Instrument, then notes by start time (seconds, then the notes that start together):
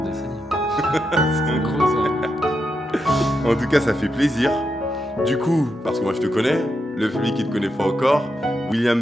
upright piano
Already playing: C#2 C#3 G#3 E4 C#5 G#5
0.51 G#4 G#5 D#6
0.84 G#5 E6
1.17 D#2 D#3 A5 F#6
1.49 A3
1.80 F#4 F#5 C#6
2.42 A4 F#5 D#6
3.05 C#2 C#3 E5 C#6
3.40 G#3
3.74 C#4
4.44 E4 G#4 D#5 G#5
4.81 C#5
5.17 B2 F#4 A4 C#5
5.52 F#3
5.85 B2 D#4 F#4 B4
6.17 F#3
6.48 B2 C#4 D#4 A4
7.13 C#3 B3 E4 G#4
7.47 G#3
7.79 C#3 B4
8.11 G#3 D#5
8.43 C#3 B4 F#5